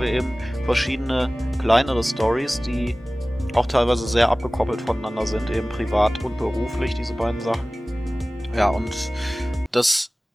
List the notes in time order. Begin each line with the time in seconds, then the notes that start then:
Already playing: A#1 C3 D#3 D#4 D5
0.06 F4, open hi-hat, shaker
0.20 A#3, kick, open hi-hat, shaker
0.39 C2 A#3, open hi-hat, udu, claves
0.53 D4 A#4, shaker
0.73 C5, open hi-hat, shaker
0.86 C2 C4, kick, open hi-hat, shaker
1.06 C4, open hi-hat
1.20 C4, claves, shaker
1.39 C2 C4, open hi-hat, shaker
1.53 C4, kick, open hi-hat, shaker
1.73 F4, open hi-hat
1.86 C2 A#3 D4, udu, shaker
2.06 A#3, open hi-hat, claves, shaker
2.20 A#4, finger snap, kick, open hi-hat, shaker
2.39 C5, open hi-hat
2.53 A#1 A#3, shaker
2.72 A#3, open hi-hat, shaker
2.87 C5, kick, open hi-hat, claves, shaker
3.06 C2 A#4, open hi-hat
3.20 C5, shaker
3.39 C4, open hi-hat, udu, shaker
3.54 C2 A#3 F4, kick, open hi-hat, claves, shaker
3.73 A#3, open hi-hat
3.87 A#4, shaker
4.06 C2 C5, open hi-hat, shaker
4.20 C4, kick, open hi-hat, shaker
4.39 C4, open hi-hat, claves
4.53 C2 C4, udu, shaker
4.73 C4, open hi-hat, shaker
4.87 C4 D4, finger snap, kick, open hi-hat, shaker
5.07 F4, open hi-hat
5.20 A#1 A#3, claves, shaker
5.40 A#3, open hi-hat, shaker
5.54 A#4, kick, open hi-hat, shaker
5.73 C2 C5, open hi-hat, udu
5.87 C4 F4, shaker
5.95 D#4
6.04 C4 F4, open hi-hat, claves, shaker
6.20 C2 C4 D#4, kick, open hi-hat, shaker
6.39 C4, open hi-hat
6.53 C4, shaker
6.73 C2 F4, open hi-hat, shaker
6.87 A#3, kick, open hi-hat, claves, shaker
7.06 A#3, open hi-hat
7.20 C2 D4 A#4, udu, shaker
7.39 C5, open hi-hat, shaker
7.54 C4, finger snap, kick, open hi-hat, shaker
7.73 C4, open hi-hat, claves
7.86 A#1 C4, shaker
8.06 C4, open hi-hat, shaker
8.20 C4, kick, open hi-hat, shaker
8.39 C2 F4, open hi-hat
8.53 A#3 D#4, claves, shaker
8.72 A#3, open hi-hat, udu, shaker
8.87 C2 A#4, kick, open hi-hat, shaker
9.06 C5, open hi-hat
9.20 C4, shaker
9.39 C2 C4, open hi-hat, claves, shaker
9.53 C4, kick, open hi-hat, shaker